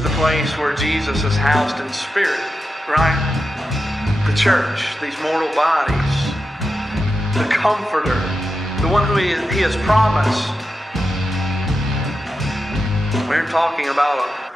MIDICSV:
0, 0, Header, 1, 6, 480
1, 0, Start_track
1, 0, Tempo, 728155
1, 38, Time_signature, 4, 2, 24, 8
1, 4837, Tempo, 720288
1, 9606, End_track
2, 0, Start_track
2, 0, Title_t, "Distorted electric guitar"
2, 0, Program_c, 0, 30
2, 35, Note_on_c, 0, 37, 96
2, 267, Note_off_c, 0, 37, 0
2, 521, Note_on_c, 0, 37, 71
2, 712, Note_off_c, 0, 37, 0
2, 754, Note_on_c, 0, 44, 94
2, 990, Note_off_c, 0, 44, 0
2, 1957, Note_on_c, 0, 37, 99
2, 2192, Note_off_c, 0, 37, 0
2, 2438, Note_on_c, 0, 37, 73
2, 2633, Note_off_c, 0, 37, 0
2, 2677, Note_on_c, 0, 44, 103
2, 2913, Note_off_c, 0, 44, 0
2, 3881, Note_on_c, 0, 37, 106
2, 4114, Note_off_c, 0, 37, 0
2, 4354, Note_on_c, 0, 37, 73
2, 4549, Note_off_c, 0, 37, 0
2, 4589, Note_on_c, 0, 44, 104
2, 4826, Note_off_c, 0, 44, 0
2, 5312, Note_on_c, 0, 42, 90
2, 5792, Note_off_c, 0, 42, 0
2, 5800, Note_on_c, 0, 37, 96
2, 6032, Note_off_c, 0, 37, 0
2, 6282, Note_on_c, 0, 37, 75
2, 6476, Note_off_c, 0, 37, 0
2, 6526, Note_on_c, 0, 44, 97
2, 6760, Note_off_c, 0, 44, 0
2, 7245, Note_on_c, 0, 42, 100
2, 7719, Note_off_c, 0, 42, 0
2, 7724, Note_on_c, 0, 37, 100
2, 7958, Note_off_c, 0, 37, 0
2, 8209, Note_on_c, 0, 37, 73
2, 8399, Note_off_c, 0, 37, 0
2, 8443, Note_on_c, 0, 44, 103
2, 8676, Note_off_c, 0, 44, 0
2, 9606, End_track
3, 0, Start_track
3, 0, Title_t, "Fingered electric bass"
3, 0, Program_c, 1, 33
3, 36, Note_on_c, 1, 25, 91
3, 260, Note_off_c, 1, 25, 0
3, 511, Note_on_c, 1, 25, 81
3, 738, Note_off_c, 1, 25, 0
3, 758, Note_on_c, 1, 32, 90
3, 982, Note_off_c, 1, 32, 0
3, 1961, Note_on_c, 1, 25, 93
3, 2185, Note_off_c, 1, 25, 0
3, 2440, Note_on_c, 1, 25, 76
3, 2665, Note_off_c, 1, 25, 0
3, 2680, Note_on_c, 1, 32, 97
3, 2905, Note_off_c, 1, 32, 0
3, 3878, Note_on_c, 1, 25, 94
3, 4102, Note_off_c, 1, 25, 0
3, 4360, Note_on_c, 1, 25, 83
3, 4583, Note_off_c, 1, 25, 0
3, 4595, Note_on_c, 1, 32, 93
3, 4819, Note_off_c, 1, 32, 0
3, 5317, Note_on_c, 1, 30, 91
3, 5775, Note_off_c, 1, 30, 0
3, 5798, Note_on_c, 1, 25, 97
3, 6025, Note_off_c, 1, 25, 0
3, 6285, Note_on_c, 1, 25, 77
3, 6509, Note_off_c, 1, 25, 0
3, 6525, Note_on_c, 1, 32, 97
3, 6749, Note_off_c, 1, 32, 0
3, 7249, Note_on_c, 1, 30, 94
3, 7701, Note_off_c, 1, 30, 0
3, 7730, Note_on_c, 1, 25, 97
3, 7951, Note_off_c, 1, 25, 0
3, 8209, Note_on_c, 1, 25, 75
3, 8430, Note_off_c, 1, 25, 0
3, 8445, Note_on_c, 1, 32, 92
3, 8668, Note_off_c, 1, 32, 0
3, 9606, End_track
4, 0, Start_track
4, 0, Title_t, "Muted distorted electric guitar strokes"
4, 275, Note_on_c, 9, 29, 58
4, 341, Note_off_c, 9, 29, 0
4, 2206, Note_on_c, 9, 29, 56
4, 2272, Note_off_c, 9, 29, 0
4, 4122, Note_on_c, 9, 29, 58
4, 4187, Note_off_c, 9, 29, 0
4, 6040, Note_on_c, 9, 29, 53
4, 6107, Note_off_c, 9, 29, 0
4, 7972, Note_on_c, 9, 29, 54
4, 8039, Note_off_c, 9, 29, 0
4, 9606, End_track
5, 0, Start_track
5, 0, Title_t, "Muted fingered electric bass strokes"
5, 4118, Note_on_c, 9, 29, 42
5, 4184, Note_off_c, 9, 29, 0
5, 7968, Note_on_c, 9, 29, 41
5, 8034, Note_off_c, 9, 29, 0
5, 9606, End_track
6, 0, Start_track
6, 0, Title_t, "Drums"
6, 37, Note_on_c, 9, 36, 104
6, 39, Note_on_c, 9, 49, 105
6, 39, Note_on_c, 9, 57, 72
6, 103, Note_off_c, 9, 36, 0
6, 105, Note_off_c, 9, 49, 0
6, 105, Note_off_c, 9, 57, 0
6, 280, Note_on_c, 9, 57, 52
6, 346, Note_off_c, 9, 57, 0
6, 523, Note_on_c, 9, 57, 75
6, 589, Note_off_c, 9, 57, 0
6, 759, Note_on_c, 9, 36, 99
6, 761, Note_on_c, 9, 57, 51
6, 825, Note_off_c, 9, 36, 0
6, 827, Note_off_c, 9, 57, 0
6, 1001, Note_on_c, 9, 57, 74
6, 1017, Note_on_c, 9, 38, 110
6, 1067, Note_off_c, 9, 57, 0
6, 1083, Note_off_c, 9, 38, 0
6, 1242, Note_on_c, 9, 57, 61
6, 1308, Note_off_c, 9, 57, 0
6, 1478, Note_on_c, 9, 57, 80
6, 1544, Note_off_c, 9, 57, 0
6, 1721, Note_on_c, 9, 57, 62
6, 1787, Note_off_c, 9, 57, 0
6, 1960, Note_on_c, 9, 36, 103
6, 1960, Note_on_c, 9, 57, 80
6, 2026, Note_off_c, 9, 36, 0
6, 2026, Note_off_c, 9, 57, 0
6, 2202, Note_on_c, 9, 57, 59
6, 2268, Note_off_c, 9, 57, 0
6, 2343, Note_on_c, 9, 38, 32
6, 2409, Note_off_c, 9, 38, 0
6, 2447, Note_on_c, 9, 57, 82
6, 2513, Note_off_c, 9, 57, 0
6, 2681, Note_on_c, 9, 36, 96
6, 2683, Note_on_c, 9, 57, 54
6, 2747, Note_off_c, 9, 36, 0
6, 2749, Note_off_c, 9, 57, 0
6, 2920, Note_on_c, 9, 57, 83
6, 2937, Note_on_c, 9, 38, 107
6, 2986, Note_off_c, 9, 57, 0
6, 3003, Note_off_c, 9, 38, 0
6, 3163, Note_on_c, 9, 57, 60
6, 3229, Note_off_c, 9, 57, 0
6, 3401, Note_on_c, 9, 57, 75
6, 3467, Note_off_c, 9, 57, 0
6, 3643, Note_on_c, 9, 57, 57
6, 3708, Note_off_c, 9, 57, 0
6, 3879, Note_on_c, 9, 36, 112
6, 3879, Note_on_c, 9, 57, 74
6, 3945, Note_off_c, 9, 36, 0
6, 3945, Note_off_c, 9, 57, 0
6, 4118, Note_on_c, 9, 57, 54
6, 4184, Note_off_c, 9, 57, 0
6, 4358, Note_on_c, 9, 57, 73
6, 4424, Note_off_c, 9, 57, 0
6, 4593, Note_on_c, 9, 57, 50
6, 4596, Note_on_c, 9, 36, 97
6, 4659, Note_off_c, 9, 57, 0
6, 4662, Note_off_c, 9, 36, 0
6, 4831, Note_on_c, 9, 57, 74
6, 4848, Note_on_c, 9, 38, 110
6, 4898, Note_off_c, 9, 57, 0
6, 4914, Note_off_c, 9, 38, 0
6, 5076, Note_on_c, 9, 57, 53
6, 5142, Note_off_c, 9, 57, 0
6, 5317, Note_on_c, 9, 57, 75
6, 5318, Note_on_c, 9, 36, 106
6, 5384, Note_off_c, 9, 57, 0
6, 5385, Note_off_c, 9, 36, 0
6, 5559, Note_on_c, 9, 57, 56
6, 5625, Note_off_c, 9, 57, 0
6, 5799, Note_on_c, 9, 57, 73
6, 5801, Note_on_c, 9, 36, 112
6, 5865, Note_off_c, 9, 57, 0
6, 5867, Note_off_c, 9, 36, 0
6, 6043, Note_on_c, 9, 57, 60
6, 6110, Note_off_c, 9, 57, 0
6, 6184, Note_on_c, 9, 38, 33
6, 6250, Note_off_c, 9, 38, 0
6, 6288, Note_on_c, 9, 57, 80
6, 6355, Note_off_c, 9, 57, 0
6, 6527, Note_on_c, 9, 36, 99
6, 6530, Note_on_c, 9, 57, 60
6, 6594, Note_off_c, 9, 36, 0
6, 6597, Note_off_c, 9, 57, 0
6, 6766, Note_on_c, 9, 57, 78
6, 6783, Note_on_c, 9, 38, 112
6, 6832, Note_off_c, 9, 57, 0
6, 6849, Note_off_c, 9, 38, 0
6, 7009, Note_on_c, 9, 57, 60
6, 7076, Note_off_c, 9, 57, 0
6, 7247, Note_on_c, 9, 57, 82
6, 7248, Note_on_c, 9, 36, 103
6, 7314, Note_off_c, 9, 57, 0
6, 7315, Note_off_c, 9, 36, 0
6, 7488, Note_on_c, 9, 57, 57
6, 7555, Note_off_c, 9, 57, 0
6, 7729, Note_on_c, 9, 36, 97
6, 7730, Note_on_c, 9, 57, 77
6, 7796, Note_off_c, 9, 36, 0
6, 7796, Note_off_c, 9, 57, 0
6, 7971, Note_on_c, 9, 57, 55
6, 8038, Note_off_c, 9, 57, 0
6, 8108, Note_on_c, 9, 38, 34
6, 8175, Note_off_c, 9, 38, 0
6, 8209, Note_on_c, 9, 57, 76
6, 8276, Note_off_c, 9, 57, 0
6, 8447, Note_on_c, 9, 36, 100
6, 8449, Note_on_c, 9, 57, 50
6, 8514, Note_off_c, 9, 36, 0
6, 8515, Note_off_c, 9, 57, 0
6, 8685, Note_on_c, 9, 57, 69
6, 8702, Note_on_c, 9, 38, 111
6, 8752, Note_off_c, 9, 57, 0
6, 8768, Note_off_c, 9, 38, 0
6, 8924, Note_on_c, 9, 57, 55
6, 8990, Note_off_c, 9, 57, 0
6, 9166, Note_on_c, 9, 57, 74
6, 9233, Note_off_c, 9, 57, 0
6, 9405, Note_on_c, 9, 57, 55
6, 9472, Note_off_c, 9, 57, 0
6, 9606, End_track
0, 0, End_of_file